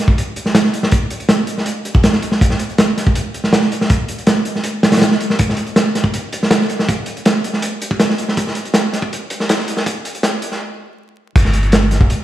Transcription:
0.08 kick
0.18 closed hi-hat
0.36 closed hi-hat
0.46 snare
0.55 snare, closed hi-hat
0.65 snare
0.74 closed hi-hat
0.83 snare
0.92 kick, closed hi-hat
1.10 closed hi-hat
1.20 closed hi-hat
1.29 snare, closed hi-hat
1.47 closed hi-hat
1.58 snare
1.66 closed hi-hat
1.85 closed hi-hat
1.95 kick
2.03 snare, closed hi-hat
2.13 snare
2.22 closed hi-hat
2.32 snare
2.41 kick, closed hi-hat
2.50 snare
2.59 closed hi-hat
2.70 closed hi-hat
2.78 snare, closed hi-hat
2.97 snare, closed hi-hat
3.07 kick
3.15 closed hi-hat
3.34 closed hi-hat
3.44 snare
3.53 snare, closed hi-hat
3.62 snare
3.72 closed hi-hat
3.81 snare
3.90 kick, closed hi-hat
4.08 closed hi-hat
4.18 closed hi-hat
4.27 snare, closed hi-hat
4.45 closed hi-hat
4.55 snare
4.64 closed hi-hat
4.83 snare, closed hi-hat
4.92 snare, closed hi-hat
4.96 snare, closed hi-hat
5.01 snare, closed hi-hat
5.11 snare
5.20 closed hi-hat
5.30 snare
5.39 kick, closed hi-hat
5.49 snare
5.57 closed hi-hat
5.67 closed hi-hat
5.76 snare, closed hi-hat
5.95 snare, closed hi-hat
6.04 kick
6.14 closed hi-hat
6.33 closed hi-hat
6.43 snare
6.51 snare, closed hi-hat
6.62 snare
6.70 closed hi-hat
6.79 snare
6.89 kick, closed hi-hat
7.06 closed hi-hat
7.17 closed hi-hat
7.25 snare, closed hi-hat
7.44 closed hi-hat
7.53 snare
7.62 closed hi-hat
7.82 closed hi-hat
7.91 kick
8.00 snare, closed hi-hat
8.10 snare
8.18 closed hi-hat
8.28 snare
8.37 kick, closed hi-hat
8.47 snare
8.55 closed hi-hat
8.65 closed hi-hat
8.74 snare, closed hi-hat
8.93 snare, closed hi-hat
9.02 kick
9.13 closed hi-hat
9.30 closed hi-hat
9.40 snare
9.49 snare, closed hi-hat
9.59 snare
9.68 closed hi-hat
9.77 snare
9.86 kick, closed hi-hat
10.05 closed hi-hat
10.15 closed hi-hat
10.23 snare, closed hi-hat
10.42 closed hi-hat
10.52 snare
11.35 G1, kick, closed hi-hat, crash
11.45 snare
11.53 closed hi-hat
11.63 closed hi-hat
11.72 snare, closed hi-hat
11.91 snare, closed hi-hat
12.01 D1, kick
12.10 closed hi-hat

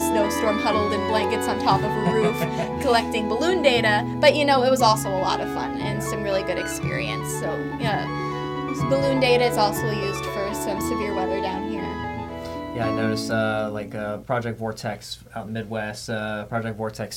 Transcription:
Already playing: E2 D4 E4 E5
0.00 G#4 A5
0.10 B4
0.22 G#4 D5 B5
0.35 D4
0.47 C#4 D6
0.59 D4
0.71 F#2 F#4 C#5 C#6
0.84 C#4
0.96 F#4 B5
1.08 A4 A5
1.21 F#4 G#4 B4 G#5
1.33 C#4 F#5
1.46 B3
1.58 C#4 G#5
1.71 D2 F#4 A4 A5
1.83 B3
1.96 F#4 B5
2.09 B3
2.21 F#4 A4 D6
2.33 B3
2.46 A3 A5
2.59 B3 B5
2.71 E2 E4 B4 G#5
2.85 B3
2.97 G#4
3.10 E4
3.23 G#4
3.36 B3
3.50 A3
3.63 B3
3.76 B2
3.89 B3
4.02 G#4
4.15 E4
4.28 G#4
4.41 B3
4.54 A3
4.67 B3
4.79 C#2 G#4 C#6
4.92 C#4
5.04 G#4 B5
5.17 E4 A5
5.29 G#4 G#5
5.42 C#4 F#5
5.54 B3
5.68 C#4 G#5
5.80 C#2 E4 A4 A5
5.93 E4
6.06 A4 C#6
6.19 E4
6.31 G#4 A4 E6
6.45 E4
6.58 D4 F#6
6.70 E4 E6
6.82 D2 F#4 D6
6.96 D4
7.08 A4 C#6
7.21 F#4 B5
7.33 A4 A5
7.45 D4 G#5
7.58 C#4
7.70 D4 A5
7.83 D2 G#4 B5
7.95 D4
8.07 B4 C#6
8.19 F#4
8.31 F#4 B4 B5
8.44 D4
8.55 C#4 B5
8.67 D4 D6
8.79 D2 E4 G#4 C#6
8.92 E4
9.03 B4 B5
9.16 G#4 A5
9.27 E4 B4 G#5
9.40 E4 F#5
9.52 D4
9.64 E4 G#5
9.76 C#2 F#4 A4 A5
9.89 E4
10.02 C#5 E6
10.14 A4 D6
10.26 E4 F#4 C#5 C#6
10.39 E4
10.52 D4 A5
10.65 E4
10.77 E2 E4 A4 C#6
10.90 E4
11.02 C#5 B5
11.15 A4
11.27 C#5 A5
11.40 E4
11.53 D4 G#5
11.66 E4 A5
11.78 E2 G#4 B5
11.91 E4
12.03 D5 G#5
12.16 G#4 A5
12.29 E4 B4 D5 B5
12.42 E4
12.55 D4
12.69 E4
12.82 A2 A3 C#4 E4 A4 E5 C#6

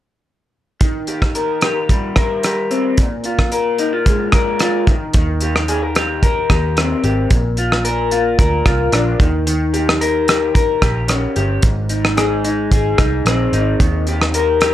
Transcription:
0.81 D#3, kick, closed hi-hat
1.07 G4, closed hi-hat
1.22 kick, cross-stick
1.35 A#4, closed hi-hat
1.61 G4, cross-stick, closed hi-hat
1.89 G3, kick, closed hi-hat
2.16 A#4, kick, cross-stick, closed hi-hat
2.43 G4, cross-stick, closed hi-hat
2.71 C4, closed hi-hat
2.98 A#2, kick, closed hi-hat
3.24 F4, closed hi-hat
3.39 kick, cross-stick
3.52 A#4, closed hi-hat
3.78 D#4, closed hi-hat
3.93 F4
4.06 G#3, kick, closed hi-hat
4.32 A#4, kick, cross-stick, closed hi-hat
4.59 F4, cross-stick, closed hi-hat
4.87 D#3, kick, closed hi-hat
5.13 D#2 D#3, kick, closed hi-hat
5.41 G4, closed hi-hat
5.56 cross-stick
5.68 G#4, closed hi-hat
5.82 A#4
5.95 G4, cross-stick, closed hi-hat
6.23 A#4, kick, closed hi-hat
6.50 D#2 G4, kick, cross-stick, closed hi-hat
6.77 C4, cross-stick, closed hi-hat
7.04 G#1 G4, closed hi-hat
7.31 A#1 A#2, kick, closed hi-hat
7.57 F4, closed hi-hat
7.72 cross-stick
7.85 A#4, closed hi-hat
8.11 F4, closed hi-hat
8.39 D2 A#4, kick, closed hi-hat
8.66 C2 F4, kick, cross-stick, closed hi-hat
8.92 A#1 D4, cross-stick, closed hi-hat
9.20 D#2 D#3, kick, closed hi-hat
9.47 D#3, closed hi-hat
9.73 G4, closed hi-hat
9.89 cross-stick
10.01 A#4, closed hi-hat
10.28 G4, cross-stick, closed hi-hat
10.55 A#4, kick, closed hi-hat
10.82 A#1 G4, kick, cross-stick, closed hi-hat
11.08 C#4, cross-stick, closed hi-hat
11.36 G1 G4, closed hi-hat
11.62 G#1 G#2, kick, closed hi-hat
11.89 D#4, closed hi-hat
12.05 cross-stick
12.17 G#4, cross-stick, closed hi-hat
12.44 D#4, closed hi-hat
12.71 G#1 G#4, kick, closed hi-hat
12.98 C2 D#4, kick, cross-stick, closed hi-hat
13.25 A#1 C4, cross-stick, closed hi-hat
13.52 G#1 D#4, closed hi-hat
13.80 D#2 D#3, kick, closed hi-hat
14.07 G4, closed hi-hat
14.22 cross-stick
14.34 A#4, closed hi-hat
14.61 G4, cross-stick, closed hi-hat

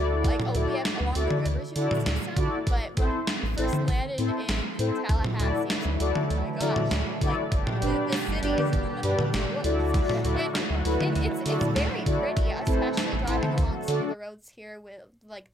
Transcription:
Already playing: D2 E4 F#4 A4 D5
0.24 kick, closed hi-hat
0.40 mid tom
0.55 D2 E4 F#4 A4 D5, closed hi-hat
0.85 snare, closed hi-hat
1.00 D2
1.15 D2 E4 F#4 A4 D5, closed hi-hat
1.31 mid tom
1.46 D2, closed hi-hat
1.76 D3 E4 F#4 A4 D5, closed hi-hat
1.91 mid tom
2.06 D2, snare, closed hi-hat
2.36 D3 E4 F#4 A4 D5, kick, closed hi-hat
2.67 A1, kick, closed hi-hat
2.97 A1 C4 E4 A4 C5, kick, closed hi-hat
3.27 snare, closed hi-hat
3.43 A1
3.58 A1 C4 E4 A4 C5, closed hi-hat
3.73 mid tom
3.88 A1, kick, closed hi-hat
4.18 A2 C4 E4 A4 C5, closed hi-hat
4.49 A1, snare, closed hi-hat
4.79 A2 C4 E4 A4 C5, closed hi-hat
5.09 D2 D3 E3 F#3 A3 E4, kick, closed hi-hat
5.24 mid tom
5.39 D2 E4 F#4 A4 D5, closed hi-hat
5.70 snare, closed hi-hat
5.85 D2
6.00 D2 E4 F#4 A4 D5, closed hi-hat
6.15 mid tom
6.30 D2, closed hi-hat
6.61 D3 E4 F#4 A4 D5, closed hi-hat
6.76 mid tom
6.91 D2, snare, closed hi-hat
7.21 D3 E4 F#4 A4 D5, kick, closed hi-hat
7.52 G1 B2 D3 G3 D4 G4, kick, closed hi-hat
7.67 mid tom
7.82 G1 D4 G4 B4 D5, closed hi-hat
8.13 snare, closed hi-hat
8.28 G1
8.43 G1 D4 G4 B4 D5, closed hi-hat
8.58 mid tom
8.73 G1, kick, closed hi-hat
9.03 G2 D4 G4 B4 D5, closed hi-hat
9.19 mid tom
9.34 G1, snare, closed hi-hat
9.64 D2 F#3 A3 E4 F#4 A4 D5, closed hi-hat
9.94 kick, closed hi-hat
10.10 mid tom
10.25 D2 E4 F#4 A4 D5, closed hi-hat
10.55 snare, closed hi-hat
10.70 D2
10.85 D2 E4 F#4 A4 B4, closed hi-hat
11.01 mid tom
11.15 D2, closed hi-hat
11.46 D3 E4 F#4 A4 D5, closed hi-hat
11.61 mid tom
11.76 D2, snare, closed hi-hat
12.06 D3 E4 F#4 A4 D5, kick, closed hi-hat
12.37 A1 C3 E3 E4 A4, kick, closed hi-hat
12.67 A1 C4 E4 A4 C5, kick, closed hi-hat
12.97 snare, closed hi-hat
13.12 A1
13.27 A1 C4 E4 A4 C5, closed hi-hat
13.43 mid tom
13.58 D2 D3 F#3 F#4, kick, closed hi-hat
13.88 D3 D4 F#4 A4 D5, closed hi-hat

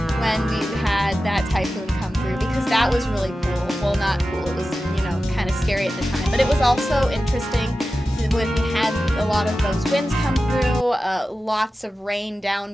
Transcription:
Already playing: E3 A3 B3 G#4
0.07 C2 A#3 C4 D#4 G4 C5, kick, closed hi-hat
0.22 closed hi-hat
0.35 C2 A#3 D#4 G4 C5, closed hi-hat
0.47 A#3 D#4 G4 D5, closed hi-hat
0.61 snare
0.72 D2 A#3 D#4 G4 D5
0.85 A#3 D#4 G4 C5, kick, closed hi-hat
0.98 D#2, muted clean electric guitar stroke, closed hi-hat
1.10 F2 F#3 A3 D#4 F#4, closed hi-hat
1.24 muted clean electric guitar stroke
1.36 A3 D#4 F#4 C5, kick, closed hi-hat
1.49 F1, muted clean electric guitar stroke, kick, closed hi-hat
1.64 snare
1.76 muted clean electric guitar stroke
1.88 A1 A3 D#4 F#4 C5, kick, closed hi-hat
2.01 muted clean electric guitar stroke, closed hi-hat
2.13 A#1 C#3 G#3 A#3 C4 C#4 F4 G#4 C5, kick, closed hi-hat
2.39 A#1 G#3 C#4 F4 C5, kick, closed hi-hat
2.52 G#3 C#4 F4 C5, closed hi-hat
2.65 muted clean electric guitar stroke, snare
2.78 F1 G#3 C#4 F4 C5, closed hi-hat
2.91 G#3 C#4 F4 C#5, kick, closed hi-hat
3.04 G#1, muted clean electric guitar stroke, closed hi-hat
3.17 F3, closed hi-hat
3.29 muted clean electric guitar stroke
3.42 A#1 G#3 C#4 F4 C5, kick, closed hi-hat
3.55 muted clean electric guitar stroke, closed hi-hat
3.69 snare
3.80 C#2, muted clean electric guitar stroke
3.93 C2 G#3 C#4 F4 C5, kick, closed hi-hat
4.06 C#2, muted clean electric guitar stroke, closed hi-hat
4.18 D#2 D#3 F#3 C#4 F4 A#4, kick, closed hi-hat
4.22 F#3
4.34 closed hi-hat
4.44 D#2 F#3 C#4 F4 A#4, closed hi-hat
4.58 F#3 C#4 F4 C5, closed hi-hat
4.70 muted clean electric guitar stroke, snare
4.83 F2 F#3 C#4 F4 C5
4.96 F#3 C#4 F4 A#4, kick, closed hi-hat
5.09 F#2, muted clean electric guitar stroke, closed hi-hat
5.21 G#1 C3 F#3 A#3 E4, closed hi-hat
5.30 F4
5.36 muted clean electric guitar stroke
5.48 F#3 C4 F4 A#4, kick, closed hi-hat
5.61 F#1, muted clean electric guitar stroke, kick, snare, closed hi-hat
5.74 muted clean electric guitar stroke, snare
5.86 F#3 C4 F4 A#4, snare
6.00 F1, muted clean electric guitar stroke, snare
6.13 muted clean electric guitar stroke, snare
6.24 F#1 G#3 A#3 F4 F#4 G#4 F5 G#5 A#5, muted clean electric guitar stroke, kick, crash
6.38 G#3 C#4 F4 A#4, closed hi-hat
6.51 F#1 G#3 C#4 F4 C5, kick, closed hi-hat
6.64 muted clean electric guitar stroke, closed hi-hat
6.77 C5, muted clean electric guitar stroke, snare
6.90 F1, muted clean electric guitar stroke, closed hi-hat
7.03 A#4, kick, closed hi-hat
7.15 G#1 G#4, muted clean electric guitar stroke, closed hi-hat
7.28 muted clean electric guitar stroke, kick, closed hi-hat
7.40 G#3 C#4 F4 A#4, snare, closed hi-hat
7.53 A#1 G#3 C#4 F4 A#4, kick, closed hi-hat
7.66 muted clean electric guitar stroke, closed hi-hat
7.79 muted clean electric guitar stroke, snare
7.92 C#2, muted clean electric guitar stroke, closed hi-hat
8.06 C2, open hi-hat
8.17 C#2, muted clean electric guitar stroke, closed hi-hat
8.30 D#2 D#3 A#3 C#4 F#4 A#4 D#5 C#6, muted clean electric guitar stroke, kick, closed hi-hat
8.43 A#3 C#4 F#4 A#4, closed hi-hat
8.56 D#2 A#3 C#4 F#4 A#4, kick, closed hi-hat
8.69 muted clean electric guitar stroke, closed hi-hat
8.81 C5, muted clean electric guitar stroke, snare
8.94 F2 A#3 C#4 F#4 A#4, closed hi-hat
9.07 A#3 C#4 F#4 A#4, kick, closed hi-hat
9.20 F#2 A4, muted clean electric guitar stroke, closed hi-hat
9.32 F2 F3 A3 D#4 F#4 A4 F5 D#6, closed hi-hat
9.46 muted clean electric guitar stroke, snare, closed hi-hat
9.59 A3 D#4 F#4 C5, kick, closed hi-hat
9.72 A1, muted clean electric guitar stroke, closed hi-hat
9.85 muted clean electric guitar stroke, snare
9.98 muted clean electric guitar stroke, closed hi-hat
10.10 A1 A3 D#4 F#4 C5, open hi-hat
10.23 A3 D#4 F#4 C5, closed hi-hat
10.35 A#1 G#3 C4 C#4 G#4 A#4 C5 G#5 C6, kick, closed hi-hat
10.48 G#3 C#4 F4 C5, closed hi-hat
10.61 A#1 G#3 C#4 F4 C#5, kick, closed hi-hat
10.74 muted clean electric guitar stroke, closed hi-hat

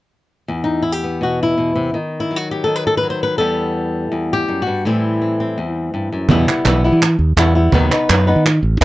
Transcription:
0.48 E2
0.64 D#4
0.82 E4
0.92 G4
1.04 B3
1.21 B2 F#4
1.43 E4
1.58 B2
1.76 C3
1.94 D#3
2.20 E4
2.31 F#3
2.36 F#4
2.51 G4
2.64 D#3 A4
2.76 B4
2.87 A4
2.97 B4
3.03 F#3
3.10 C5
3.23 B4
3.38 E2 G3 B3 E4 A4
4.12 E2
4.33 G4
4.48 F#2
4.62 F#4
4.67 G2
4.85 A2 E3 G3 C4 E4
5.22 C4
5.40 C4
5.58 E2
5.94 G2
6.12 F#2
6.29 E2 B2 E3 G3 B3 E4, cajon bass
6.48 G3 B3 E4, clap
6.65 B1 E3 G3 B3 E4, cajon slap, clap
6.84 G3 B3 E4
6.92 E3
7.01 muted nylon-string guitar stroke, cajon slap, clap
7.19 D#2
7.37 E2 G3 B3 E4, cajon slap, clap
7.55 G3 B3 E4
7.72 D#2 D#3 F#3 B3 D#4 B4, cajon bass
7.91 B3 D#4 B4, clap
8.09 F#2 F#3 B3 D#4 B4, cajon slap, clap
8.27 B3 D#4 B4
8.36 D#3
8.45 muted nylon-string guitar stroke, cajon slap, clap
8.63 A1
8.81 D#2, cajon bass, cajon slap

